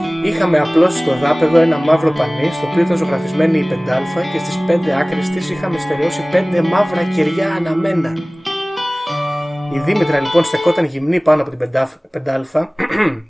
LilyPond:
\new Staff \with { instrumentName = "Clean electric guitar" } { \time 6/8 \key e \dorian \tempo 4. = 67 << { r8 d'8 g'4 d'4 | r8 a8 d'4 a4~ | a8 cis'8 d'4 cis'4 | r8 cis'8 d'4 cis'4 |
r2 g'8 b'8 | d''4. a'8 b'8 a'8 | } \\ { e4. b4 b8 | d4. fis4 fis8 | d4. fis4 fis8 | d4. fis4 fis8 |
e4. r4. | d4. r4. | } >> }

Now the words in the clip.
Είχαμε απλώσει στο δάπεδο ένα μαύρο πανί, στο οποίο ήταν ζωγραφισμένη η πεντάλφα και στις πέντε άκρες της είχαμε στερεώσει πέντε μαύρα κεριά αναμένα. Η Δήμητρα λοιπόν στεκόταν γυμνή πάνω από την πεντάφ- πεντάλφα